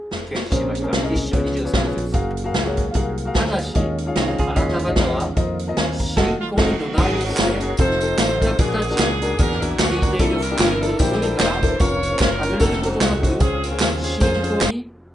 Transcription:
0.11 snare
0.35 snare
0.50 A#1 A#2 A#3 C4 C#4 G#4 A#4 C5, kick, closed hi-hat
0.75 closed hi-hat
0.82 C#4 G#4 A#4 C5
0.93 C2, snare, closed hi-hat
1.03 C#4 G#4 A#4 D#5
1.16 kick, closed hi-hat
1.32 C#2 C#3 F3 B3 C#4 F4 G#4 B4 C#5, kick, closed hi-hat
1.45 snare
1.57 closed hi-hat
1.64 F4 G#4 B4 C#5
1.74 B1, kick, snare, closed hi-hat
1.85 F4 G#4 B4 C#5
1.97 A#1, closed hi-hat
2.12 F#1 F#3 A#3 F#4 G#4 A#4 F5, kick, closed hi-hat
2.37 closed hi-hat
2.44 F#4 G#4 A#4 F5
2.54 C#2, snare, closed hi-hat
2.64 F#4 G#4 A#4 C#5
2.77 kick, closed hi-hat
2.93 C2 F#4 G#4 A#4 F5, kick, closed hi-hat
3.18 closed hi-hat
3.25 F#4 G#4 A#4 F5
3.35 D2 C5 G#5 A#5, kick, snare, closed hi-hat
3.46 snare
3.58 G#4 F5, closed hi-hat
3.74 D#2 D#3 G#3 C#4 F4 G#4 C#5 D#5, kick, closed hi-hat
3.98 closed hi-hat
4.06 F4 G#4 C#5 F5
4.16 C2 C4 D#4, snare, closed hi-hat
4.26 F4 G#4 C#5 F5
4.38 C#2 F4 G#4, kick, closed hi-hat
4.55 D#2 C#4 F4 G#4 C#5 D#5, kick, closed hi-hat
4.68 snare
4.79 closed hi-hat
4.87 F4 G#4 C#5 D#5
4.96 E2, kick, snare, closed hi-hat
5.07 F4 G#4 C#5 D#5
5.20 closed hi-hat
5.36 F2 A#3 C4 F4 A#4 C5 D#5, kick, closed hi-hat
5.59 closed hi-hat
5.67 F4 A#4 C5 D#5
5.77 D#2 C5 G#5, snare, closed hi-hat
5.99 A#5, kick, closed hi-hat
6.16 F1 F#3 A3 F4 F#4 A4 D#5, kick, snare, crash
6.40 F4
6.56 F1 A3 C4 D#4 F4 F#4 A4 D#5, kick, snare, crash
6.97 G#1 G#2 C#4 D#4 F#4 G#4 A#4 C#5 F#5 A#5, kick, crash, tambourine
7.21 C#4 F#4 A#4, closed hi-hat, tambourine
7.29 C#4 F#4 G#4 A#4
7.37 F#1, snare, clap, closed hi-hat, tambourine
7.60 C#4 F#4 G#4 A#4, closed hi-hat, tambourine
7.77 F1 C4 D#4 F4 A4 C5 D#5 F5 C6, kick, closed hi-hat, tambourine
7.91 snare
8.01 C4 D#4 F4 A4, closed hi-hat, tambourine
8.18 A1 D#4 A4 C5, snare, clap, closed hi-hat, tambourine
8.40 C4 D#4 F4 A4, kick, closed hi-hat, tambourine
8.58 A#1 A#2 A#3 C#4 D4 F#4 G#4 A#4 F#5 G#5 D6, kick, closed hi-hat, tambourine
8.82 closed hi-hat, tambourine
8.90 A#3 D4 F#4 A#4
8.98 C#2 C#4 D4 G#4, snare, clap, closed hi-hat, tambourine
9.21 A#3 D4 F#4 A#4, closed hi-hat, tambourine
9.38 E2 A#3 C#4 D4 F#4 G#4 A#4, kick, closed hi-hat, tambourine
9.51 snare
9.61 A#3 D4 E4 F#4 A#4, closed hi-hat, tambourine
9.79 D2 C#4 D4 F#4, snare, clap, closed hi-hat, tambourine
9.91 snare
10.01 A#3 D4 F#4 A#4, kick, closed hi-hat, tambourine
10.18 C2 C3 A#3 D4 E4 A4 A#4 E5 A5, kick, closed hi-hat, tambourine
10.42 D4 E4 A#4, closed hi-hat, tambourine
10.50 A#3 D4 E4 G4
10.58 G1, snare, clap, closed hi-hat, tambourine
10.81 A#3 D4 E4 A4, closed hi-hat, tambourine
10.99 A#1 A#3 D4 E4 G4 C5, kick, closed hi-hat, tambourine
11.12 snare
11.21 A#3 D4 E4 A4, closed hi-hat, tambourine
11.39 E1 E4 G4 C5, snare, clap, closed hi-hat, tambourine
11.52 snare
11.62 A#3 D4 E4 A4, kick, closed hi-hat, tambourine
11.79 F1 A#3 C#4 F4 A#4 C#5 F5 C#6, kick, closed hi-hat, tambourine
12.03 closed hi-hat, tambourine
12.11 A#3 C#4 F4 C5
12.19 F#1 C#4 F4 A#4, kick, snare, clap, closed hi-hat, tambourine
12.42 A#3 C#4 F4 A#4, closed hi-hat, tambourine
12.59 F1 C4 C#4 D#4 F#4 A4 D#5 F#5, kick, closed hi-hat, tambourine
12.72 snare
12.82 C#4 D#4 F#4 C5, closed hi-hat, tambourine
13.00 C2 A3 D#4 F#4, snare, clap, closed hi-hat, tambourine
13.22 C#4 D#4 F#4 C5, kick, closed hi-hat, tambourine
13.40 C#2 C#3 C4 C#4 F4 G#4 C5 F5 G#5, kick, closed hi-hat, tambourine
13.64 F4 A#4, closed hi-hat, tambourine
13.71 C#4 F4 G#4 C5
13.79 D#2, snare, clap, closed hi-hat, tambourine
14.02 C#4 F4 G#4 C5, closed hi-hat, tambourine
14.20 F2 C#4 F4 G#4 A#4 C5, kick, closed hi-hat, tambourine
14.33 snare
14.43 C#4 F4 G#4 C5, closed hi-hat, tambourine
14.61 F1 F4 G#4 C5, snare, clap, closed hi-hat, tambourine

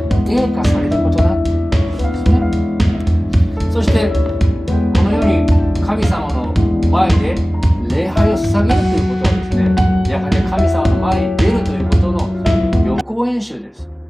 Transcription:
Already playing: F#3 A3 C#4 C#5
0.10 E2 E3 G#3 B3 B4, kick, closed hi-hat
0.37 E2 B3 B4, closed hi-hat, floor tom
0.64 E2 D4 D5, kick, snare, closed hi-hat
0.91 E2 E4 E5, closed hi-hat, floor tom
1.18 E2 E4 E5, kick, closed hi-hat
1.45 E2, closed hi-hat, floor tom
1.72 E2 C#4 C#5, kick, snare, closed hi-hat
1.99 D2 B3 B4, closed hi-hat
2.14 floor tom
2.26 E2 E3 G#3 B3 B4, kick, closed hi-hat
2.53 closed hi-hat, floor tom
2.80 E2, kick, snare, closed hi-hat
3.06 E2, closed hi-hat, floor tom
3.33 E2, kick, closed hi-hat
3.60 E2, closed hi-hat, floor tom
3.87 E2 C#4 C#5, kick, snare, closed hi-hat
4.14 D2 C#4 C#5, closed hi-hat
4.29 floor tom
4.41 E2, kick, closed hi-hat
4.68 E2 E3 G#3 B3 B4, closed hi-hat, floor tom
4.95 E2 B3 B4, kick, snare, closed hi-hat
5.10 D4 D5
5.22 E2 E4 E5, closed hi-hat, floor tom
5.48 E2, kick, closed hi-hat
5.75 E2, closed hi-hat, floor tom
6.02 E2, kick, snare, closed hi-hat
6.29 D2, closed hi-hat
6.44 floor tom
6.56 E2 E3 G#3 B3, kick, closed hi-hat
6.83 E2, closed hi-hat, floor tom
7.10 E2, kick, snare, closed hi-hat
7.37 E2, closed hi-hat, floor tom
7.63 E2, kick, closed hi-hat
7.90 E2, closed hi-hat, floor tom
8.16 E2 E4 E5, kick, snare, closed hi-hat
8.44 E2, closed hi-hat, mid tom
8.59 floor tom
8.69 F#2 F#4 F#5, kick, closed hi-hat, crash
8.97 F#2, closed hi-hat, floor tom
9.24 F#2, kick, snare, closed hi-hat
9.51 F#2 F#3 A3 C#4, closed hi-hat
9.66 floor tom
9.77 F#2 F#4 F#5, kick, closed hi-hat
10.05 F#2, closed hi-hat
10.32 F#2, kick, snare, closed hi-hat
10.57 E2 E4 E5, closed hi-hat
10.84 F#2 F#3 A3 C#4 C#5, kick, closed hi-hat
11.11 F#2 C#4 C#5, closed hi-hat, floor tom
11.39 F#2, kick, snare, closed hi-hat
11.66 F#2, closed hi-hat
11.80 floor tom
11.92 F#2, kick, closed hi-hat
12.19 F#2, closed hi-hat
12.45 F#2 E4 E5, kick, snare, closed hi-hat
12.72 E2 E3 G#3 B3, kick, closed hi-hat

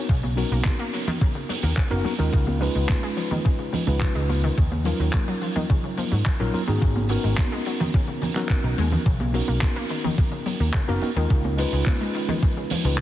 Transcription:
0.09 B1 C#3, kick
0.23 C#3, high conga
0.36 F#3 B3 C#4 D#4 F#4 A#4, open hi-hat
0.51 B1 A#3
0.65 C#3, kick, clap, high conga
0.79 A#3
0.93 F#3, open hi-hat
1.07 D#3, high conga, low conga
1.21 C#3, kick
1.35 C#3
1.49 F#3, open hi-hat, high conga
1.63 D#2 A#3
1.77 C#3, kick, clap
1.90 F#1 A#3 B3 C#4 D#4 F#4 A#4
2.04 F#3 B3 C#4 D#4 F#4 A#4, muted picked electric bass stroke, open hi-hat, high conga
2.18 D#2 D#3 G#3 C#4 D#4 F4 A#4
2.33 C#2 C#3, kick
2.47 C#3, high conga
2.60 F3 G#3 C#4 D#4 F4 B4, open hi-hat
2.75 C#2 G#3
2.89 C#3, kick, clap, high conga
3.03 G#3
3.17 F3, open hi-hat
3.31 D#3, high conga, low conga
3.45 C#3, kick
3.59 C#3
3.73 F3, open hi-hat, high conga, low conga
3.86 C#2 G#3 C#4 D#4 F4 B4
4.01 C#3, kick, clap
4.15 C#2 G#3
4.29 F3, open hi-hat, high conga
4.44 D#3
4.58 D#2 C#3, kick
4.71 C#3, high conga
4.84 F3 F#3 C#4 D#4 F4 A#4, open hi-hat
4.99 D#2 F#3
5.13 C#3, kick, clap, high conga
5.28 F#3
5.42 F3, open hi-hat
5.56 D#3, high conga, low conga
5.70 C#3, kick
5.84 C#3
5.97 F3, open hi-hat, high conga
6.12 G#2 F#3
6.25 C#3, kick, clap
6.39 A#1 F#3 C#4 D#4 F4 A#4
6.54 F3 F#3 C#4 D#4 F4 A#4, muted picked electric bass stroke, open hi-hat, high conga
6.67 G#2 D#3 B3 C#4 D#4 F#4 G#4
6.82 G#1 C#3, kick
6.96 C#3, high conga
7.09 F#3 B3 C#4 D#4 F#4 A#4, open hi-hat
7.24 G#1 G#3
7.38 C#3, kick, clap, high conga
7.52 G#3
7.65 F#3, open hi-hat
7.80 D#3, high conga, low conga
7.94 C#3, kick
8.08 C#3
8.22 C#3, open hi-hat, high conga, low conga
8.35 F#3 B3 C#4 D#4 F#4 A#4, clap
8.49 A#3, kick, clap
8.64 B1 D#3
8.78 D#2 G#3, open hi-hat, high conga
8.92 D#3, low conga
9.06 B1 C#3, kick
9.20 C#3, high conga
9.33 F#3 B3 C#4 D#4 F#4 A#4, open hi-hat
9.48 B1 A#3
9.61 C#3, kick, clap, high conga
9.76 A#3
9.89 D#3, open hi-hat
10.04 D#3, high conga, low conga
10.18 C#3, kick
10.32 C#3
10.46 F#3, open hi-hat, high conga
10.60 D#2 A#3
10.73 C#3, kick, clap
10.88 F#1 A#3 B3 C#4 D#4 F#4 A#4
11.01 D#3 B3 C#4 D#4 F#4 A#4, muted picked electric bass stroke, open hi-hat, high conga
11.16 D#2 D#3 G#3 C#4 D#4 F4 A#4
11.30 C#2 C#3, kick
11.44 C#3, high conga
11.57 F3 G#3 C#4 D#4 F4 B4, open hi-hat
11.72 C#2 G#3
11.86 C#3, kick, clap, high conga
12.01 G#3
12.13 D#3, open hi-hat
12.28 D#3, high conga, low conga
12.43 C#3, kick
12.57 C#3
12.70 F3, open hi-hat, high conga, low conga
12.84 C#2 G#3 C#4 D#4 F4 B4
12.98 clap

